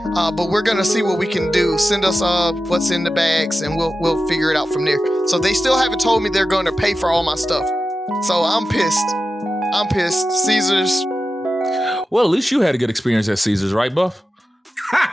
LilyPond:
\new Staff \with { instrumentName = "Handbells" } { \time 3/4 \key b \major \tempo 4 = 90 << { dis'4 fis'16 gis'8. ais'16 gis'8. | e'4 cis'4. r8 | dis'4 fis'16 gis'16 fis'8 e'8 e'8 | dis'2 dis''16 fis''8. |
b''4 b''16 gis''8. fis''16 gis''8. | fis''16 fis''8. fis''4 e''16 fis''8. | } \\ { gis8 fis'8 gis8 b'8 gis8 gis''8 | gis8 e'8 gis8 cis''8 gis8 gis''8 | fis'8 dis'4 b'8 fis'8 fis''8 | fis'8 dis'8 fis'8 b'8 fis'8 fis''8 |
gis8 dis'8 gis8 b'8 gis8 gis''8 | fis'8 cis'8 fis'8 b'8 fis'8 fis''8 | } >> }